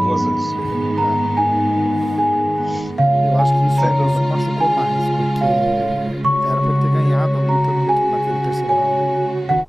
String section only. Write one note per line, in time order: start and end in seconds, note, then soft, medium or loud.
0.00 2.96 G#2 medium
0.00 2.96 D#3 medium
0.00 2.96 B3 medium
2.97 9.65 C#3 medium
2.97 9.45 G#3 medium
2.97 6.20 F4 medium
6.24 9.65 F#4 medium
9.49 9.65 D#2 medium